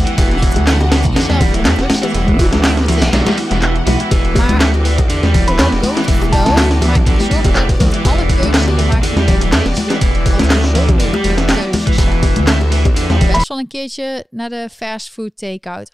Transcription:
Already playing: E3 B3 F#4 G4 F#5
0.06 E3, closed hi-hat
0.18 E1 E3, kick, closed hi-hat, ride, high bongo
0.31 closed hi-hat
0.42 kick, open hi-hat, ride
0.56 D2, closed hi-hat, high bongo, high conga
0.67 A3, snare, clap, closed hi-hat, ride
0.81 closed hi-hat, high bongo
0.91 E3, snare, open hi-hat, ride
1.05 B1, kick, closed hi-hat
1.16 E2 D3, snare, closed hi-hat, ride, high bongo
1.29 E2 G3, snare, closed hi-hat, high conga
1.41 D1, kick, open hi-hat, ride, high bongo, low conga
1.54 E3, closed hi-hat, ride
1.65 E2 A3, snare, clap, closed hi-hat, ride
1.78 E1, snare, closed hi-hat, high bongo
1.90 snare, open hi-hat, ride, high conga
2.03 E3, closed hi-hat, high bongo
2.14 E1 E3, closed hi-hat, ride
2.28 kick, closed hi-hat
2.39 kick, open hi-hat, ride, high bongo
2.52 D2, snare, closed hi-hat, high conga
2.64 A3, snare, clap, closed hi-hat, open hi-hat, high bongo
2.77 snare, closed hi-hat
2.88 E3, open hi-hat, ride, low conga
3.01 B1, snare, closed hi-hat, ride, high bongo, low conga
3.13 B1 D3, snare, closed hi-hat, ride, swell
3.26 G3, snare, closed hi-hat, ride, high bongo, high conga
3.38 open hi-hat, ride
3.51 E1 E3, snare, closed hi-hat
3.62 E3, clap, closed hi-hat, high bongo
3.76 closed hi-hat
3.87 B1 B3, open hi-hat, ride, high bongo, high conga, low conga
4.00 E4, closed hi-hat
4.11 E1 E3 D5, kick, closed hi-hat, ride, high bongo
4.25 closed hi-hat
4.35 kick, open hi-hat, ride, high bongo
4.49 D2, closed hi-hat, high conga
4.60 A3, snare, clap, closed hi-hat, ride
4.74 closed hi-hat, high bongo
4.85 E3, open hi-hat, ride
4.98 B1, kick, closed hi-hat, high bongo
5.09 E2 D3, closed hi-hat, ride
5.23 E2 G3, snare, closed hi-hat, high conga
5.34 D1, kick, open hi-hat, ride, high bongo, low conga
5.48 E3 B5, closed hi-hat, ride
5.59 E2 A3 B5, snare, clap, closed hi-hat, ride, high bongo
5.72 E1, snare, closed hi-hat
5.83 open hi-hat, ride, high conga
5.97 E3, snare, closed hi-hat, high bongo
6.08 E1 E3, kick, closed hi-hat, ride
6.21 closed hi-hat, high bongo
6.32 A5, kick, open hi-hat, ride
6.46 D2 A5, snare, closed hi-hat, high conga
6.57 A3, snare, clap, closed hi-hat, open hi-hat, high bongo
6.71 snare, closed hi-hat
6.81 E3, open hi-hat, ride, high bongo, low conga
6.95 B1, kick, closed hi-hat, low conga
7.06 B1 D3, kick, closed hi-hat, ride
7.20 G3, closed hi-hat, high bongo, high conga
7.31 kick, open hi-hat, ride
7.44 E1 E3, kick, closed hi-hat, ride, high bongo
7.55 A3, clap, closed hi-hat
7.69 kick, closed hi-hat, ride
7.80 D2, kick, open hi-hat, ride, high bongo, high conga, low conga
7.94 E3, closed hi-hat
8.05 E1 E3, kick, closed hi-hat, ride, high bongo
8.18 closed hi-hat
8.29 kick, open hi-hat, ride
8.43 D2, closed hi-hat, high bongo, high conga
8.54 A3, snare, clap, closed hi-hat, ride
8.68 closed hi-hat, high bongo
8.78 E3, open hi-hat, ride
8.92 B1, kick, closed hi-hat
9.03 E2 D3, closed hi-hat, ride, high bongo
9.16 E2 G3, snare, closed hi-hat, high conga
9.28 D1, kick, open hi-hat, ride, high bongo, low conga
9.41 E3, closed hi-hat, ride
9.52 E2 A3, snare, clap, closed hi-hat, ride
9.66 E1, snare, closed hi-hat, high bongo
9.77 open hi-hat, ride, high conga
9.90 E3, snare, closed hi-hat, high bongo
10.01 E1 E3, kick, closed hi-hat, ride
10.15 closed hi-hat
10.26 kick, open hi-hat, ride, high bongo
10.39 D2, snare, closed hi-hat, high conga
10.50 A3, snare, clap, closed hi-hat, open hi-hat, high bongo
10.64 snare, closed hi-hat
10.75 E3, open hi-hat, ride, low conga
10.88 B1, kick, closed hi-hat, high bongo, low conga
11.00 E1 D3, closed hi-hat, ride
11.13 G3, closed hi-hat, high bongo, high conga
11.24 E1, open hi-hat, ride
11.38 E3, snare, closed hi-hat
11.49 A3, snare, clap, closed hi-hat, ride, high bongo
11.62 closed hi-hat
11.73 open hi-hat, ride, high bongo, high conga, low conga
11.87 E3, kick, closed hi-hat
11.98 E1 E3 E5, kick, closed hi-hat, ride, high bongo
12.12 closed hi-hat
12.23 kick, open hi-hat, ride, high bongo
12.36 D2, closed hi-hat, high conga
12.47 A3, snare, clap, closed hi-hat, ride
12.61 closed hi-hat, high bongo
12.72 E3, open hi-hat, ride
12.85 B1, kick, closed hi-hat, high bongo
12.96 E2 D3, closed hi-hat, ride
13.10 E2 G3, snare, closed hi-hat, high conga
13.21 D1, kick, open hi-hat, ride, high bongo, low conga
13.34 E3 B5, closed hi-hat, ride

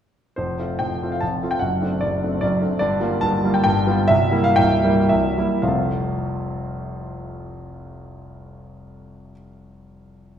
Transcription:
0.36 F1 F2 C5
0.59 A3 C4 F4
0.79 F1 F2 G5
1.03 A3 C4 F4
1.12 F5
1.21 F1 F2 A5
1.43 A3 C4 F4
1.51 G5
1.59 F#1 F#2 F#5
1.82 A3 C4 D4
2.01 F#1 F#2 D5
2.23 A3 C4 D4
2.41 F#1 F#2 D5
2.62 A3 C4 D4
2.79 G1 G2 D5
3.00 G3 A#3 F4
3.21 G1 G2 A5
3.44 G3 A#3 F4
3.54 G5
3.64 G1 G2 G5
3.87 G3 B3 F4
4.08 C1 C2 E5
4.31 G3 A#3 E4
4.44 F5
4.56 C1 C2 G5
4.84 G3 A#3 E4
5.09 C1 C2 E5
5.38 G3 A#3 E4
5.62 F1 C2 F3 A3 C4 F4 F5

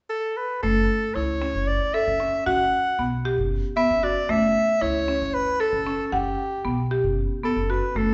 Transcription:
0.10 A4
0.37 B4
0.62 F#1 A3 A4
1.15 C#2 E4 C#5
1.42 C#4
1.55 F#1
1.68 D5
1.94 A4 E5
2.07 F#1
2.20 C#4
2.46 F#1 F#4 F#5
2.99 B1 B3
3.25 G4
3.38 F#1
3.77 B3 E5
3.90 F#1
4.03 F#4 D5
4.29 F#1 A3 E5
4.81 C#2 E4 C#5
5.08 C#4
5.21 F#1
5.34 B4
5.60 A4
5.73 F#1
5.87 C#4
6.06 A4
6.12 F#1 G4 F#5
6.65 B1 B3
6.91 G4
7.04 F#1
7.43 B3 A4
7.56 F#1
7.70 F#4 B4
7.95 F#1 A3 A4

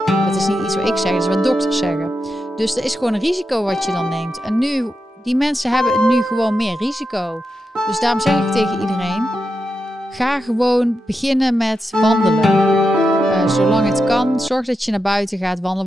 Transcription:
Already playing: D4 A4 A5
0.07 G3 G4 G5
0.16 G4
0.23 G4
0.30 G4
0.39 G4
0.47 G4
0.59 G4 G5
0.83 E4
0.87 E5
1.03 E4
1.09 D4 D5
3.69 G4 G5
3.77 G4
3.85 G4
3.92 G4
3.99 G4
4.06 G4
5.72 C5 C6
5.80 C5
5.87 C5
5.95 C5
6.03 C5
6.09 C5
7.75 A4 A5
8.20 A5
8.26 G3 G4 G5
8.73 A4
8.81 G4 G5
9.09 A5
9.33 G4 G5
11.93 A3 A4 A5
12.20 A4 A5
12.43 G3 G4 G5
12.52 G4
12.59 G4
12.66 G4
12.73 G4
12.81 G4
12.94 E4 E5
13.15 E4
13.19 D4 D5
13.40 D4 D5
13.46 C3 C4 C5

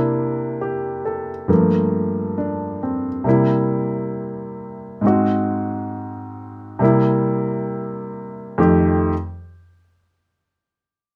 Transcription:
Already playing: C3 A#3 D4 E4
0.61 G4
1.05 A4
1.48 G2 F3 A3 A#3
2.38 D4
2.83 C4
3.24 C3 G3 A#3
3.29 E4
5.01 G#2 G#3 C4
5.07 F#4
6.79 C3 G3 A#3
6.84 E4
8.58 F2 D#3 A3 G4

